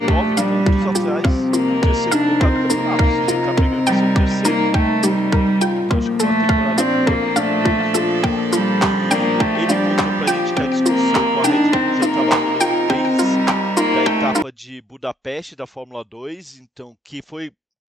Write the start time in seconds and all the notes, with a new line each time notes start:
Already playing: A#2 F3 D4 G4
0.08 A3 G4, kick
0.37 G3 D4 F5, shaker
0.66 F4, kick
0.95 F4 G4, shaker
1.24 C3 C4 F5, kick
1.48 A#4
1.53 A#3 D#4 F4, shaker
1.82 A#4, kick
2.11 D4 D#4 F5, shaker
2.41 C4 F4, kick
2.70 A#3 D#4 A#4, shaker
2.99 F5, kick
3.28 F4, shaker
3.57 C4 A#4, kick
3.76 G3
3.87 G3 G5, shaker
4.16 G4, kick
4.45 A#3 D#4 A#4, shaker
4.74 A3 G5, kick
5.03 G3 D#4 G4, shaker
5.32 A#4, kick
5.61 F4 G5, shaker
5.90 A#2 A#3 F4, kick
5.97 F3
6.20 A3 A4, shaker
6.47 D4 F5, kick
6.78 C4 D4 F4, shaker
6.95 A4
7.07 A#3 A4, kick
7.36 A3 D4 F5, shaker
7.65 F4, kick
7.94 F4 A4, shaker
8.23 A#3 G5, kick
8.53 G3 F4, shaker
8.82 G4, kick, clap
9.11 A#3 D4 G5, shaker
9.27 G4
9.40 A3 G5, kick
9.69 G3 D4 F4, shaker
9.98 G4, kick, clap
10.27 F4 G5, shaker
10.56 C3 C4 G5, kick
10.86 A#3 F4, shaker
10.91 D#4
11.15 G4, kick, clap
11.24 A#4
11.44 D4 D#4 G5, shaker
11.73 C4 G5, kick
12.01 A#3 D#4 F4, shaker
12.31 G4, kick, clap
12.60 F4 G5, shaker
12.90 C4 G5, kick
13.19 G3 F4, shaker
13.29 G3
13.48 G5, kick, clap
13.77 A#3 D#4 F4, shaker
14.06 A3 G5, kick
14.35 G3 D#4 F4, shaker